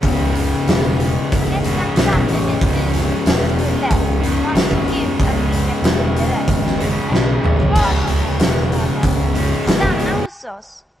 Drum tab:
CC |----------------|----------------|----------------|x---------------|
HH |o-o-o-o-o-o-o-o-|o-o-o-o-o-o-o-o-|o-o-o-o-o-o-----|o-o-o-o-o-o-o-o-|
SD |----o-------o---|--o-o-------o---|----o----o--o---|----o-------o---|
T2 |----------------|----------------|--------------o-|----------------|
FT |----------------|----------------|---------------o|----------------|
BD |o-------o----o--|o-------o----o--|o-------o-------|o-------o----o--|